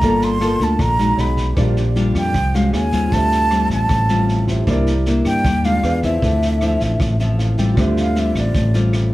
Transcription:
Already playing: A#5
0.00 G1 G3 A3 A#3 F4 A4 D5, kick, snare
0.05 F5
0.21 C6, snare
0.40 A#3 F4 A4, cross-stick, snare
0.60 D2 A5, kick, snare
0.79 A#1 D3 A#5, kick, cross-stick, snare
0.99 G#3 D#4 F#4, snare
1.17 B1 G#4 C#5 D#5 F#5 B5, snare
1.37 kick, snare
1.54 A#1 A#2 G3 D4 F4 G4 C5, kick, cross-stick, snare
1.58 D5 F5
1.77 snare
1.96 G3 D4 F4, snare
2.15 F2 G5, kick, cross-stick, snare
2.34 C2 F3, kick, snare
2.54 G#3 C#4 F#4 F5, snare
2.73 D#2 G#4 C#5 F5 G#5, cross-stick, snare
2.92 G3 C4 F4, kick, snare
3.09 D2 D3 F4 G4 C5 A5, kick, snare
3.16 E5
3.32 snare
3.51 G3 C4 F4, cross-stick, snare
3.70 A1 A5, kick, snare
3.89 A1 A2, kick, cross-stick, snare
4.09 G3 C4 F4, snare
4.28 snare
4.47 F4 G4 C5 E5, kick, snare
4.64 C2 C3 A#3 D4 E4 G4, kick, cross-stick, snare
4.69 A#4 D5
4.86 snare
5.06 A#3 D4 E4, snare
5.25 G2 G5, kick, cross-stick, snare
5.44 D#2 G3, kick, snare
5.64 G#3 D4 F4 F5, snare
5.83 E2 G#4 B4 D5, cross-stick, snare
6.03 F3 C4 E4 E5, kick, snare
6.22 D2 D3 A4 C5 E5, kick, snare
6.42 snare
6.61 F3 C4 E4, cross-stick, snare
6.80 A1, kick, snare
7.00 A1 A2, kick, cross-stick, snare
7.20 F3 C4 E4, snare
7.39 F5, snare
7.58 G3 C4 F4 G5, kick, snare
7.74 D2 D3 F4 G4, kick, cross-stick, snare
7.78 C5 E5
7.97 F5, snare
8.15 G3 C4 F4 E5, snare
8.35 A1 D5, kick, cross-stick, snare
8.54 A1 A2, kick, snare
8.74 G3 C4 F4, snare
8.93 cross-stick, snare

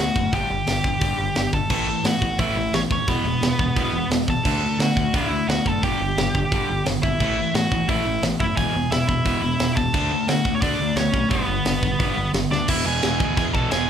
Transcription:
Already playing: F#4 F#5
0.00 D3 A3
0.16 F#1 D3 A3, kick
0.32 G1 G2 D3 G3 G4 G5, kick, open hi-hat
0.50 G1 G2 D3
0.67 G1 G2 D3, snare, open hi-hat
0.84 G1 G2 D3, kick
1.00 G1 G2 D3 G3, kick, open hi-hat
1.18 G1 G2 D3
1.35 G1 G2 D3, snare, open hi-hat
1.53 G1 G2 D3 A4 A5, kick
1.70 A1 A2 E3 A3, kick, crash
1.87 A2 E3
2.04 A2 E3 F#4 F#5, snare, open hi-hat
2.22 A1 A2 E3, kick
2.39 A1 A2 E3 A3 E4 E5, kick, open hi-hat
2.56 A1 A2 E3
2.73 A1 A2 E3 C#4 C#5, snare, open hi-hat
2.91 D#2 A2 E3 C#4 C#5, kick
3.07 E1 E2 B2 E3 B3 B4, kick, open hi-hat
3.23 E1 E2 B2
3.41 E1 E2 B2, snare, open hi-hat
3.59 E1 E2 B2, kick
3.76 E1 E2 B2 E3, kick, open hi-hat
3.93 E1 E2 B2
4.10 E1 E2 B2, snare, open hi-hat
4.28 E1 E2 B2 A4 A5, kick
4.45 D2 D3 A3 D4, kick, crash
4.63 D3 A3
4.79 D3 A3 F#4 F#5, snare, open hi-hat
4.96 D2 D3 A3, kick
5.14 D2 D3 A3 D4 E4 E5, kick, open hi-hat
5.30 D2 D3 A3
5.48 D2 D3 A3 F#4 F#5, snare, open hi-hat
5.66 F#1 D3 A3 A4 A5, kick
5.83 G1 G2 D3 G3 G4 G5, kick, open hi-hat
6.00 G1 G2 D3
6.17 G1 G2 D3, snare, open hi-hat
6.35 G1 G2 D3, kick
6.52 G1 G2 D3 G3, kick, open hi-hat
6.69 G1 G2 D3
6.86 G1 G2 D3, snare, open hi-hat
7.03 G1 G2 D3 E4 E5, kick
7.20 A1 A2 E3 A3, kick, crash
7.38 A2 E3
7.55 A2 E3 F#4 F#5, snare, open hi-hat
7.71 A1 A2 E3, kick
7.89 A1 A2 E3 A3 E4 E5, kick, open hi-hat
8.06 A1 A2 E3
8.22 A1 A2 E3, snare, open hi-hat
8.40 F#1 A2 E3 E4 E5, kick
8.57 E1 E2 B2 E3 G#4 G#5, kick, open hi-hat
8.75 E1 E2 B2
8.91 E1 E2 B2 E4 E5, snare, open hi-hat
9.08 E1 E2 B2 E4 E5, kick
9.25 E1 E2 B2 E3, kick, open hi-hat
9.42 E1 E2 B2
9.60 E1 E2 B2, snare, open hi-hat
9.76 E1 E2 B2 A4 A5, kick
9.94 D2 D3 A3 D4, kick, crash
10.11 D3 A3
10.28 D3 A3 F#4 F#5, snare, open hi-hat
10.45 D2 D3 A3, kick
10.54 C#5
10.62 D2 D3 A3 D4 D5, kick, open hi-hat
10.80 D2 D3 A3
10.96 D2 D3 A3 C#4 C#5, snare, open hi-hat
11.13 B1 D3 A3, kick
11.30 G1 G2 D3 G3 B3 B4, kick, open hi-hat
11.49 G1 G2 D3
11.65 G1 G2 D3, snare, open hi-hat
11.82 G1 G2 D3, kick
11.99 G1 G2 D3 G3, kick, open hi-hat
12.17 G1 G2 D3
12.34 G1 G2 D3, snare, open hi-hat
12.51 D2 G2 D3 D4 D5, snare
12.68 E1 E2 B2 E3 E4 E5, kick, crash
12.86 E1 E2 B2 E3 G#4 G#5
13.03 E1 E2 B2 E3, snare, crash
13.20 D2 E2 B2 E3, kick
13.37 E2 B2 E3 G#4 G#5, kick, crash
13.53 B1 E2 B2 E3 A4 A5, kick
13.71 E1 E2 B2 E3 G#4 G#5, snare, crash

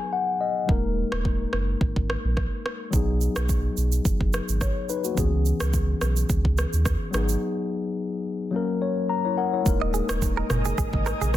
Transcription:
Already playing: F#3 B3 D#4 G#4 G#5
0.13 F#5
0.41 D#5
0.66 D#1 F#3 A#3 D#4, kick
0.71 G#3 A#4
1.12 D#1, cross-stick
1.25 kick
1.53 F#1, cross-stick
1.81 G#1, kick
1.96 kick
2.10 cross-stick
2.24 A#1
2.37 kick, cross-stick
2.66 cross-stick
2.91 B1 F#3 B3 D#4, kick, shaker
2.96 G#4
3.21 shaker
3.36 B1, cross-stick, shaker
3.49 kick, shaker
3.77 B1, shaker
3.92 shaker
4.05 F#1, kick, shaker
4.21 kick
4.33 cross-stick, shaker
4.49 G#1, shaker
4.61 C#5, kick, cross-stick, shaker
4.89 D#4 B4, shaker
5.04 A#3 F#4, shaker
5.15 C#2 E3 B3 C#4, kick, shaker
5.20 G#4
5.45 shaker
5.60 C#2, cross-stick, shaker
5.73 kick, shaker
6.01 B1, cross-stick, shaker
6.17 shaker
6.30 C#2, kick, shaker
6.45 kick
6.58 cross-stick, shaker
6.73 D#2, shaker
6.85 kick, cross-stick, shaker
7.11 G#1 F#3 B3 D#4, cross-stick, shaker
7.16 G#4
7.29 shaker
8.51 F#3 A#3 C#4
8.56 A#4
8.82 C#5
9.09 A#5
9.25 E4 C#5
9.37 A#4 F#5
9.53 E4 C#5
9.63 D#1 G#3 A#3 D#4 A#4 D#5 G#5 D#6, kick, shaker
9.68 A#4
9.81 D#5
9.94 G#4, shaker
10.09 D#1, cross-stick, shaker
10.22 kick, low conga, shaker
10.37 A#4
10.50 F#1, cross-stick, mid tom, shaker
10.65 G#4, high conga, shaker
10.78 G#1 G#4, kick, shaker
10.93 kick, high conga
11.06 A#4, cross-stick, shaker
11.21 A#1 G#4, high conga, shaker

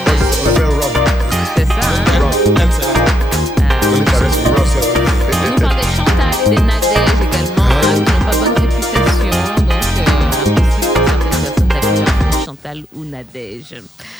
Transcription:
Already playing: C4 A#4 G5, reverse cymbal
0.06 G4 G#4 A#4 C5, kick, clap, open hi-hat, shaker
0.20 G#1 D#4 G4 A#4 C5, kick, cross-stick, shaker
0.32 open hi-hat, shaker
0.45 G#1 D#4 F4 A#4 D5, closed hi-hat, shaker
0.56 D#4 F4 A#4 D5 F5, kick, closed hi-hat, shaker
0.71 open hi-hat, shaker
0.82 D#4 F4 A#4 D5, open hi-hat, shaker
0.95 C2 D#4 F4 A#4 D5, cross-stick, closed hi-hat, shaker
1.07 kick, clap, closed hi-hat, shaker
1.20 cross-stick, shaker
1.31 F2 G#3 F4 G4 G#4 D#5 G5, open hi-hat, shaker
1.45 closed hi-hat, shaker
1.57 C2, kick, closed hi-hat, shaker
1.70 F4 G4 G#4 D#5, shaker
1.82 F1, open hi-hat, shaker
1.95 closed hi-hat, shaker
2.06 F2 D#4 F4 G4 G#4 C5 D5, kick, clap, closed hi-hat, shaker
2.21 D#2, cross-stick, shaker
2.32 D#4 G4 G#4 C5, muted fingered electric bass stroke, open hi-hat, shaker
2.45 G#2, closed hi-hat, shaker
2.56 A#1 D#4 G#4 A#4 C5 G#5, kick, closed hi-hat, shaker
2.71 open hi-hat, shaker
2.82 D#4 F4 G#4 C5, open hi-hat, shaker
2.95 A#1 D#4 F4 G#4 A#4 C5 D5, cross-stick, closed hi-hat, shaker
3.07 kick, clap, closed hi-hat, shaker
3.20 cross-stick, shaker
3.32 D#2, clap, open hi-hat, shaker
3.46 closed hi-hat, shaker
3.57 G#1 C4 A#4 G5, kick, closed hi-hat, shaker
3.70 G4 G#4 A#4 C5, shaker
3.82 G#2 D#4 G4 A#4 C5, open hi-hat, shaker
3.95 closed hi-hat, shaker
4.07 G#1 G4 G#4 A#4 C5, kick, clap, open hi-hat, shaker
4.21 D#2, kick, cross-stick, shaker
4.32 D#4 G4 A#4 C5, muted fingered electric bass stroke, open hi-hat, shaker
4.45 C2 D#4 F4 A#4 D5, closed hi-hat, shaker
4.57 D#4 F4 A#4 D5 F5, kick, closed hi-hat, shaker
4.71 open hi-hat, shaker
4.81 D#4 F4 A#4 D5, open hi-hat, shaker
4.95 C2 D#4 F4 A#4 D5, cross-stick, closed hi-hat, shaker
5.07 kick, clap, closed hi-hat, shaker
5.21 cross-stick, shaker
5.32 F2 G#3 F4 G4 G#4 D#5 G5, open hi-hat, shaker
5.46 closed hi-hat, shaker
5.57 C2, kick, closed hi-hat, shaker
5.70 F4 G4 G#4 F5, shaker
5.82 F1, open hi-hat, shaker
5.95 closed hi-hat, shaker
6.07 F2 D#4 F4 G4 G#4 C5 D#5, kick, clap, closed hi-hat, shaker
6.21 D#2, cross-stick, shaker
6.32 D#4 G4 G#4 C5, open hi-hat, shaker
6.46 G#2, closed hi-hat, shaker
6.57 A#1 D#4 G#4 A#4 C5 G#5, kick, closed hi-hat, shaker
6.71 open hi-hat, shaker
6.82 D#4 F4 G#4 C5, open hi-hat, shaker
6.95 A#1 D#4 F4 G#4 A#4 C5 D5, cross-stick, closed hi-hat, shaker
7.07 kick, clap, closed hi-hat, shaker
7.21 cross-stick, shaker
7.32 D#2, clap, open hi-hat, shaker
7.45 closed hi-hat, shaker
7.57 G#1 C4 A#4 G5, kick, closed hi-hat, shaker
7.70 G4 G#4 A#4 C5, shaker
7.82 G#2 D#4 G4 A#4 C5, open hi-hat, shaker
7.95 closed hi-hat, shaker
7.96 shaker
8.07 F2 G4 G#4 A#4 C5, kick, clap, open hi-hat, shaker
8.21 kick, cross-stick, shaker
8.32 D#4 G4 A#4 C5, open hi-hat, shaker
8.45 D#4 F4 A#4 D5, closed hi-hat, shaker
8.56 C2 D#4 F4 A#4 D5 F5, kick, closed hi-hat, shaker
8.71 open hi-hat, shaker
8.82 D#4 F4 A#4 D5, open hi-hat, shaker
8.95 C2 D#4 F4 A#4 D5, cross-stick, closed hi-hat, shaker
9.07 kick, clap, closed hi-hat, shaker
9.21 cross-stick, shaker
9.32 F2 G#3 F4 G4 G#4 D#5 G5, open hi-hat, shaker
9.46 closed hi-hat, shaker
9.57 C2, kick, closed hi-hat, shaker
9.70 F4 G4 G#4 D#5, shaker
9.82 F1, open hi-hat, shaker
9.96 closed hi-hat, shaker
10.06 F2 D#4 F4 G4 G#4 C5 D5, kick, clap, closed hi-hat, shaker
10.21 D#2, cross-stick, shaker
10.32 D#4 G4 G#4 C5, open hi-hat, shaker
10.45 G#2, closed hi-hat, shaker
10.57 A#1 D#4 G#4 A#4 C5 G#5, kick, closed hi-hat, shaker
10.71 open hi-hat, shaker
10.82 D#4 F4 G#4 C5, open hi-hat, shaker
10.95 A#1 D#4 F4 G#4 A#4 C5 D5, cross-stick, closed hi-hat, shaker
11.07 kick, clap, closed hi-hat, shaker
11.21 cross-stick, shaker
11.32 D#2, clap, open hi-hat, shaker
11.45 closed hi-hat, shaker
11.57 G#1 C4 A#4 G5, kick, closed hi-hat, shaker
11.70 G4 G#4 A#4 C5, shaker
11.82 G#2 D#4 G4 A#4 C5, open hi-hat, shaker
11.96 closed hi-hat, shaker
12.07 G#1 G4 G#4 A#4 D5, kick, clap, open hi-hat, shaker
12.21 D#2, kick, cross-stick, shaker
12.32 D#4 G4 A#4 C5, muted fingered electric bass stroke, open hi-hat, shaker

